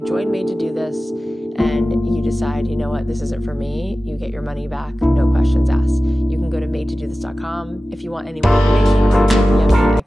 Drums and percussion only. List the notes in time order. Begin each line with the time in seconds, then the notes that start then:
8.43 kick, crash
8.85 closed hi-hat
9.11 closed hi-hat
9.28 snare, clap, closed hi-hat
9.69 kick, closed hi-hat